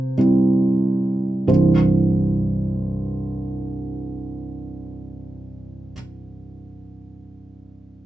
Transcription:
Already playing: C3 C5
0.18 G3 C4 E4
1.47 C2 G2 E3 G3 C4 E4 C5

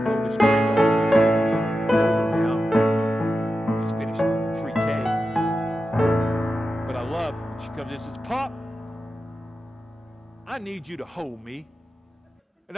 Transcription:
Already playing: B2 A3 D4 A4 B4
0.06 A3
0.40 A2 C#4 G#4
0.77 E3 C#4 A4
1.12 A2 E4 C#5
1.52 E3
1.89 A2 B4
1.93 E4
2.33 E3
2.72 A2 C#4 A4
3.20 E3
3.68 A2
4.19 E3 C#5
4.75 A2 E5
5.05 F#5
5.36 E3 G#5
5.93 A1 E2
5.99 A3 C#4 A4
6.04 E4 A4

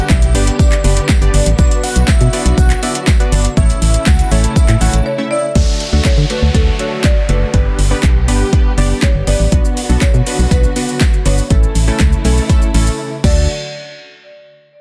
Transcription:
Already playing: D3 G3 B3 D4 G4 B4 D5
0.09 B1 E5, kick, snare, clap, tambourine, shaker
0.22 closed hi-hat, shaker
0.35 G1 B3 D4 G4 B4 D5, open hi-hat, tambourine, shaker
0.47 closed hi-hat, shaker
0.59 D5, kick, tambourine, shaker
0.72 clap, closed hi-hat, shaker
0.84 F#1 B3 D4 G4 B4 D5, open hi-hat, tambourine, shaker
0.97 closed hi-hat, shaker
1.09 kick, snare, clap, tambourine, shaker
1.21 G1 B3 D4 G4 B4 D5, closed hi-hat, shaker
1.34 G1 D5, open hi-hat, tambourine, shaker
1.46 A1, closed hi-hat, shaker
1.59 B1 F#3 B3 D4 F#4 B4 D5, kick, tambourine, shaker
1.71 closed hi-hat, shaker
1.84 F#5, open hi-hat, tambourine, shaker
1.96 B1, closed hi-hat, shaker
2.08 B2 E5, kick, snare, clap, tambourine, shaker
2.21 B2, closed hi-hat, shaker
2.33 B3 D4 F#4 B4 D5 E5, open hi-hat, tambourine, shaker
2.46 B1, closed hi-hat, shaker
2.58 B1 F#5, kick, tambourine, shaker
2.70 clap, closed hi-hat, shaker
2.83 B3 D4 F#4 B4 D5 E5, open hi-hat, tambourine, shaker
2.95 closed hi-hat, shaker
3.07 kick, snare, clap, tambourine, shaker
3.20 B3 D4 F#4 B4 D5, closed hi-hat, shaker
3.32 G1 D5, open hi-hat, tambourine, shaker
3.45 closed hi-hat, shaker
3.57 A1 C#3 E3 A3 C#4 E4 A4 C#5 E5, kick, shaker
3.70 closed hi-hat, shaker
3.82 A1 E5, open hi-hat, tambourine, shaker
3.94 closed hi-hat, shaker
4.06 C#2 F#5, kick, snare, clap, tambourine, shaker
4.19 closed hi-hat, shaker
4.31 A1 A3 C#4 E4 A4 C#5 E5, open hi-hat, tambourine, shaker
4.44 closed hi-hat, shaker
4.56 E5, kick, tambourine, shaker
4.68 A2, clap, closed hi-hat, shaker
4.81 A1 A3 C#4 E4 A4 C#5 F#5, open hi-hat, tambourine, shaker
4.93 A1, closed hi-hat, shaker
5.06 C#5
5.18 A3 C#4 E4 A4 E5
5.31 D5 E5
5.55 D2 D3 F#3 A3 D4 F#4 A4, kick, closed hi-hat, downlifter
5.80 closed hi-hat
5.92 D2 A3 D4 F#4 A4
6.04 D3 C#5, kick, snare, clap, closed hi-hat
6.17 D3
6.30 A3 D4 F#4 A4 B4, closed hi-hat
6.42 D2
6.54 D2 A3 D4 F#4 A4, kick, closed hi-hat
6.79 A3 D4 F#4 A4 C#5, closed hi-hat
7.04 D5, kick, snare, clap, closed hi-hat
7.29 F#1 A3 D4 F#4 A4 B4, closed hi-hat
7.54 G1 G3 B3 D4 G4 B4, kick, closed hi-hat
7.79 G1, open hi-hat
7.91 B3 D4 G4 B4
8.03 B1, kick, snare, clap, closed hi-hat
8.28 G1 B3 D4 G4 B4, open hi-hat
8.53 B3 D4 G4 B4, kick, closed hi-hat
8.78 F#1 B3 D4 G4 D5, open hi-hat
9.02 C#5, kick, snare, clap, closed hi-hat
9.15 G1
9.27 G1 B3 D4 G4 B4 D5, open hi-hat
9.40 A1
9.52 B1 D3 F#3 B3 D4 F#4 B4, kick, closed hi-hat, shaker
9.65 shaker
9.77 open hi-hat, tambourine, shaker
9.89 B1 B3 D4 F#4 A4, shaker
10.01 B2 C#5, kick, snare, clap, closed hi-hat, tambourine, shaker
10.14 B2, shaker
10.26 B3 D4 F#4 B4, open hi-hat, tambourine, shaker
10.39 B1, shaker
10.51 B1 B3 D4 F#4 B4, kick, closed hi-hat, tambourine, shaker
10.64 shaker
10.76 B3 D4 F#4 B4, open hi-hat, tambourine, shaker
10.88 shaker
11.00 kick, snare, clap, closed hi-hat, tambourine, shaker
11.13 shaker
11.25 G1 B3 D4 F#4 B4 C#5, open hi-hat, tambourine, shaker
11.38 shaker
11.50 A1 C#3 E3 A3 C#4 E4 A4, kick, closed hi-hat, tambourine, shaker
11.63 shaker
11.75 A1, open hi-hat, tambourine, shaker
11.87 A3 C#4 E4 A4, shaker
11.99 C#2, kick, snare, clap, closed hi-hat, tambourine, shaker
12.12 shaker
12.25 B1 A3 C#4 E4 A4, open hi-hat, tambourine, shaker
12.37 shaker
12.49 A3 C#4 E4 A4, kick, closed hi-hat, tambourine, shaker
12.62 shaker
12.74 A1 A3 C#4 E4 A4, open hi-hat, tambourine, shaker
12.87 shaker
13.24 D2 D3 F#3 A3 D4 F#4 A4 D5, kick, crash, tambourine

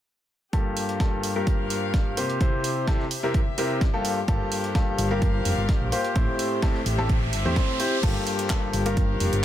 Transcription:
0.53 G2 A#3 F4 G4 A4, kick, closed hi-hat
0.77 C5, closed hi-hat, open hi-hat
0.89 closed hi-hat
1.00 G2 A#3 F4 G4 A4, kick, snare, closed hi-hat
1.23 closed hi-hat, open hi-hat
1.36 G2 A#3 F4 G4 A#4 F5
1.47 kick, closed hi-hat
1.70 closed hi-hat, open hi-hat
1.94 kick, snare, closed hi-hat
2.17 C3 A#3 F4 G4 C5, closed hi-hat, open hi-hat
2.30 closed hi-hat
2.41 C3 C4 E4 G4 C5, kick, closed hi-hat
2.64 closed hi-hat, open hi-hat
2.88 C3 C4 E4 G4 A4, kick, snare, closed hi-hat
3.00 snare
3.11 closed hi-hat, open hi-hat
3.15 E5
3.23 C3 C4 E4 G4 A#4
3.34 kick, closed hi-hat
3.58 C3 C4 E4 G4 A#4, closed hi-hat, open hi-hat
3.81 kick, snare, closed hi-hat
3.94 G2 A#3 F4 G4 A4
4.05 closed hi-hat, open hi-hat
4.28 G1 G2 A#3 F4 G4 A4, kick, closed hi-hat, riser
4.52 closed hi-hat, open hi-hat
4.64 closed hi-hat
4.75 G2 A#3 F4 G4 A4, kick, snare, closed hi-hat
4.98 G1 F5, closed hi-hat, open hi-hat
5.11 G2 A#3 F4 G4 A#4
5.22 kick, closed hi-hat
5.45 F1, closed hi-hat, open hi-hat
5.58 G1
5.69 kick, snare, closed hi-hat
5.81 A#1
5.92 A#3 F4 G4 C5, closed hi-hat, open hi-hat
6.04 closed hi-hat
6.16 A1 A2 C4 E4 G4 C5, kick, closed hi-hat
6.39 closed hi-hat, open hi-hat
6.62 A2 C4 E4 G4 A4, kick, snare, closed hi-hat
6.75 E5, snare
6.86 A1, closed hi-hat, open hi-hat
6.98 A2 C4 E4 G4 A4
7.09 kick, closed hi-hat
7.33 G1, closed hi-hat, open hi-hat
7.45 E2 A2 C4 E4 G4 C5
7.56 A2 C4 C5, kick, snare, closed hi-hat
7.80 C4 E4 G4 C5, closed hi-hat, open hi-hat
8.03 G1 G2 A#3 F4 G4 A4, kick, closed hi-hat, crash
8.27 closed hi-hat, open hi-hat
8.39 closed hi-hat
8.50 G2 A#3 F4 A4, kick, snare, clap, closed hi-hat
8.73 G1, closed hi-hat, open hi-hat
8.86 G2 A#3 F4 G4 A#4 F5, closed hi-hat
8.97 kick, closed hi-hat
9.20 F1, closed hi-hat, open hi-hat
9.33 G1, closed hi-hat

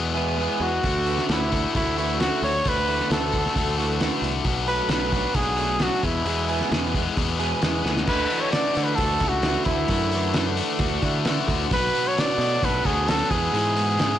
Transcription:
Already playing: E2 B2 E3 G#3 B3 G#4
0.14 E3 G#3 B3 E4 G#4
0.37 E3 G#3 B3 E4 G#4
0.41 B3 G#4
0.60 E2 F#4
0.83 D2 D3 A3 D4 F#4, kick, open hi-hat
1.06 E3 A3 E4 F#4, open hi-hat
1.18 snare
1.28 D2 D3 E3 A3 D4 E4 F#4, snare, open hi-hat
1.52 A3 D4 F#4, kick, open hi-hat
1.75 D2 D3 A3 D4 E4 F#4, kick, open hi-hat
1.96 E3 A3 D4 E4 F#4, open hi-hat
2.01 A3
2.20 D3 E3 A3 D4 E4 F#4, snare, open hi-hat
2.42 D2 C#5, open hi-hat
2.64 D2 D3 A3 D4 F#4 B4, kick, open hi-hat
2.87 E3 A3 E4 F#4, open hi-hat
3.00 snare
3.09 D2 D3 E3 A3 D4 E4 F#4 A4, snare, open hi-hat
3.32 A3 D4 F#4, kick, open hi-hat
3.46 snare
3.55 D2 D3 A3 D4 F#4, kick, open hi-hat
3.77 E3 A3 D4 E4 F#4, open hi-hat
3.99 D3 E3 A3 D4 E4 F#4, snare, open hi-hat
4.22 C2, open hi-hat
4.44 B1 B2 F#3 B3 D4 F#4, kick, open hi-hat
4.67 F#3 A3 D4 A4 B4, open hi-hat
4.89 B1 F#3 A3 B3 D4 F#4 A4 B4, snare, open hi-hat
5.12 B3 D4 F#4, kick, open hi-hat
5.34 B1 B2 F#3 B3 D4 F#4 G#4, kick, open hi-hat
5.57 F#3 A3 B3 D4 F#4 A4, open hi-hat
5.79 F#3 A3 B3 D4 F#4 A4, snare, open hi-hat
6.02 E2 B2 E3 G#3 B3 E4 G#4, kick, open hi-hat
6.25 E2 B2 E3 G#3 B3 G#4, open hi-hat
6.48 G#3 B3 E4 G#4, open hi-hat
6.61 snare
6.71 E2 E3 G#3 B3 E4 G#4, snare, open hi-hat
6.95 E3 G#3 B3 G#4, kick, open hi-hat
7.16 E2 B2 E3 G#3 B3 G#4, kick, open hi-hat
7.39 E3 G#3 B3 E4 G#4, open hi-hat
7.61 E2 E3 G#3 B3 E4 G#4, snare, open hi-hat
7.85 D2, snare
7.97 snare
8.07 D2 D3 A3 D4 B4, kick, crash
8.12 F#4
8.30 E3 A3 D4 F#4, open hi-hat
8.41 C#5
8.52 D3 E3 A3 D5, snare, open hi-hat
8.56 D4 F#4
8.75 D3 A3 D4 F#4, open hi-hat
8.84 B4
8.95 D2 A4, kick, open hi-hat
8.99 F#4
9.20 C#2 A3 D4 E4 F#4, kick, open hi-hat
9.28 F#4
9.43 D3 E3 A3 D4 F#4, snare, open hi-hat
9.65 D2 A3 E4, kick, open hi-hat
9.88 F#2 D3 A3 D4 F#4, kick, open hi-hat
10.12 E3 A3 D4 F#4, open hi-hat
10.34 D3 E3 A3 D4 F#4, snare, open hi-hat
10.57 A3 D4 F#4, open hi-hat
10.79 D2 F#4, kick, open hi-hat
11.02 D3 D4 E4 F#4, kick, open hi-hat
11.06 A3
11.24 D3 E3, snare, open hi-hat
11.28 A3 D4 F#4
11.47 D2 A3, kick, open hi-hat
11.70 B1 B2 F#3 B3 B4, kick, open hi-hat
11.74 D4 F#4
11.93 F#3 D4 F#4, open hi-hat
11.97 B3
12.08 C#5
12.17 B2 F#3 B3 D4 F#4 D5, snare, open hi-hat
12.38 B2 A3 B3 D4 F#4, open hi-hat
12.63 B1 A4 B4, kick, open hi-hat
12.85 D2 B3 D4 F#4 G#4, kick, open hi-hat
13.08 F#3 B3 D4 F#4 A4, snare, open hi-hat
13.30 E2 B2 E3 G#3 B3 G#4, kick, open hi-hat
13.53 E2 G#2 B2 E3 G#3 B3 G#4, open hi-hat
13.77 E3 G#3 B3 G#4, open hi-hat
13.98 E2 B2 E3 G#3 B3 G#4, snare, open hi-hat

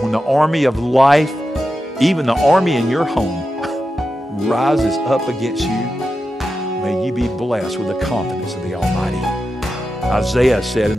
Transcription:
Already playing: G#3 B3 D#4 B4
0.35 C#5
0.75 B4, kick
1.15 G#3 B3 D#4
1.37 C#5
1.55 G#3 B3 D#4 A#4 D#5, kick
1.95 G#3 B3 A#4 B4 E5
2.35 C#3 G#3 C#4 E4 G#4 F#5, kick
2.77 C#4 E4 G#4 D#5
3.00 F#5
3.17 G#3 C#4 E4 G#4, kick
3.58 C#5 G#5
3.98 B4 F#5, kick
4.39 C#4 E4 G#4
4.61 C#5
4.78 G#3 C#4 E4 G#4 E5, kick
5.19 C#4 E4 G#4 B4 G#5
5.59 C#3 F#3 C#4 F#4 G#4, kick
5.99 C#4 F#4 G#4 D#5 F#5
6.40 F#3 C#4 F#4 G#4 G#5, kick, clap
6.81 C#5
7.21 B4, kick, snare
7.61 C#4 F#4 G#4, high tom
7.83 C#5
8.01 F#3 C#4 F#4 G#4, kick, mid tom
8.24 mid tom
8.42 C#4 F#4 G#4 B4, floor tom
8.65 floor tom
8.82 B1 B2 D#3 F#3 B3 D#4 B4 F#5, kick, crash
9.22 F#3 B3 D#4 B4 D#5 G#5
9.62 B2 D#3 F#3 B3 D#4 B4, kick, clap
10.01 B1 F#3 B3 D#4 B4 C#5 F#5
10.43 F#3 B3 D#4 B4, kick
10.84 F#1 F#3 B3 D#4 B4

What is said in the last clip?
When the army of life, even the army in your home, rises up against you, may you be blessed with the confidence of the Almighty. Isaiah said in